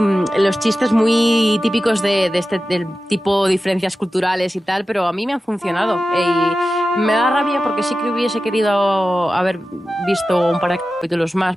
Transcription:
Already playing: D4
5.62 F4
7.05 D4
9.87 G5
10.04 F5
10.17 E5
10.29 D5
10.41 E5
10.52 D5
10.63 C5
10.72 B4 C5
10.91 C5

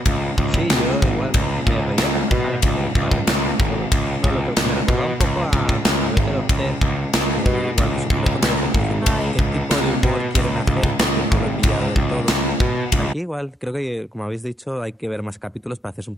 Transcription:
0.06 C#2, kick, ride bell
0.38 C#2, kick
0.54 kick
0.70 C#2, snare, ride bell
1.02 G#1, kick
1.34 C#2, kick, ride bell
1.67 C#2, kick
1.98 C#2, snare, ride bell
2.31 B2, kick
2.62 C#2, kick, ride bell
2.95 C#2, kick
3.11 kick
3.27 C#2, snare, ride bell
3.60 G#1, kick
3.92 C#2, kick, ride bell
4.24 C#2, kick
4.57 C#2, snare, ride bell
4.88 B2, kick
5.21 C#2, kick, ride bell
5.53 C#2, kick
5.69 kick
5.85 C#2, snare, ride bell
6.17 G#1, kick
6.49 C#2, kick, ride bell
6.81 C#2, kick
7.13 C#2, snare, ride bell
7.46 B2, kick
7.78 C#2, kick, ride bell
8.10 C#2, kick
8.26 kick
8.42 C#2, snare, ride bell
8.74 G#1, kick
9.06 C#2, kick, ride bell
9.39 C#2, kick
9.71 C#2, snare, ride bell
10.03 B2, kick
10.35 C#2, kick, ride bell
10.67 C#2, kick
10.83 kick
10.99 C#2, snare, ride bell
11.32 G#1, kick
11.63 C#2, kick, ride bell
11.96 C#2, kick
12.28 C#2, snare, ride bell
12.60 B2, kick
12.92 C#2, kick, ride bell

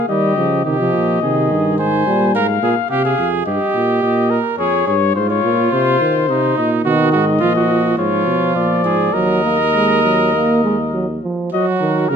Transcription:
0.09 D#3 G3 G4 D#5
0.37 C#3 F3
0.65 C3 D#3 G4 D#5
0.79 F3
0.94 A#2
1.22 C3 D#3 G#4
1.50 G2
1.78 G#2 C5 G#5
2.06 A#2 G3
2.35 G#2 A#4 F5
2.63 A#2 G#4
2.90 C3 G4 F5
3.05 G#4
3.18 F2
3.45 G2 G4 D#5
3.75 A#2
4.03 A#2 D#5
4.30 A#4
4.59 F2 G#4 C#5
4.87 G2 C#5
5.14 G#2 F4 C5
5.30 C#5
5.44 A#2
5.72 C3 C5
6.01 D#3
6.29 C3 D#4
6.57 A#2 D#5
6.85 B2 D#3 F#4 D#5
7.12 G#2 F#4
7.40 A#2 F3 F4
7.55 F#4
7.98 G#2 F3 F4 C#5
8.27 B2
8.55 A#2 D5
8.84 G#2 G#4
9.13 D#2 F#3 A#4 D#5
9.44 A#3
9.74 G#3
10.04 F#3
10.34 A#3
10.64 G#3
10.93 F#3
11.23 F3
11.52 F#3 F#4 D#5
11.81 D#3 A#4
12.09 C#3 F#3 A#4

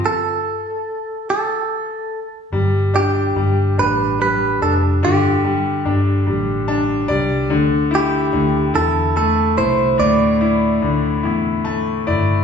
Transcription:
0.06 A4
1.30 A4
2.52 G1 G3
2.94 D4 G4
3.36 G1 G3
3.78 A1 D4 B4
4.19 G3 B4
4.62 F1 D4 A4
5.03 G1 D3 G4
5.44 G3
5.85 G1 D4
6.27 A1 G3
6.68 D4 A5
7.08 C2 G3 D5
7.50 D2 D3
7.91 E4
7.95 G4
8.33 D2 D3
8.74 E2 E4 A4
9.16 A3 A4
9.57 C2 E4 C5
9.98 D2 A2 D5
10.41 E4
10.82 D2 D3
11.23 E2 E4
11.64 A3 A5
12.07 G1 E4 D5

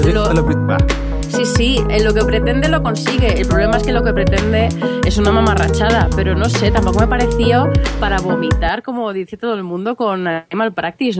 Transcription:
0.03 G#1 D#3 G#3 G#4, kick, closed hi-hat
0.25 D#3 A#3 A#4, closed hi-hat
0.36 closed hi-hat
0.47 G#2 D#3 B3 B4
0.68 D#3 C#4 C#5
0.79 G#1, kick
0.90 D#3, snare, clap, closed hi-hat
1.12 D#3
1.23 closed hi-hat
1.33 G#3 B3 B4
1.55 G#1 G#3, kick, cross-stick, closed hi-hat
1.77 D#3 G#3 G#4, closed hi-hat
1.99 D#3, closed hi-hat
2.10 closed hi-hat
2.20 A#1 D#3 B3 B4, closed hi-hat
2.42 D#3 C#4 C#5
2.53 G#1
2.64 D#3, closed hi-hat
2.86 D#3
2.97 closed hi-hat
3.07 G#3 B3 B4, snare, clap
3.18 G#1, kick
3.29 G#1 G#3 B3 B4, kick, cross-stick, closed hi-hat
3.36 closed hi-hat
3.44 closed hi-hat
3.50 E1 E3 E4, kick, closed hi-hat
3.73 E3 G#3 G#4, closed hi-hat
3.84 closed hi-hat
3.94 G#1 E3 B3 B4
4.11 E1
4.16 E3 C#4 C#5
4.27 E2, kick
4.38 E3, snare, clap, closed hi-hat
4.60 E3
4.71 closed hi-hat
4.82 G#3 B3 B4
5.03 D#2 G#3, kick, cross-stick, closed hi-hat
5.25 D#3 G3 G4, closed hi-hat
5.47 D#3, closed hi-hat
5.57 closed hi-hat
5.63 closed hi-hat
5.68 D#3 A#3 A#4, closed hi-hat
5.74 closed hi-hat
5.79 C#2
5.90 D#2 D#3 B3 B4, snare
6.01 D#2, kick
6.12 D#3, closed hi-hat
6.33 D#3
6.44 A#2, closed hi-hat
6.55 G3 A#3 A#4, snare, clap
6.66 D#2, kick
6.76 D#2 G3 A#3 A#4, kick, cross-stick, closed hi-hat
6.82 closed hi-hat
6.88 closed hi-hat
6.93 closed hi-hat
6.99 G#1 D#3 G#3 G#4, kick, closed hi-hat
7.20 D#3 A#3 A#4, closed hi-hat
7.31 closed hi-hat
7.42 G#2 D#3 B3 B4
7.64 D#3 C#4 C#5
7.75 G#1, kick
7.86 D#3, snare, clap, closed hi-hat
8.08 D#3
8.18 closed hi-hat
8.29 G#3 B3 B4
8.51 G#1 G#3, kick, cross-stick, closed hi-hat

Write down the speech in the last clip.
Lo-. Sí, sí, eh, lo que pretende lo consigue. El problema es que lo que pretende es una mamarrachada, pero no sé, tampoco me pareció para vomitar, como dice todo el mundo, con Animal Practice.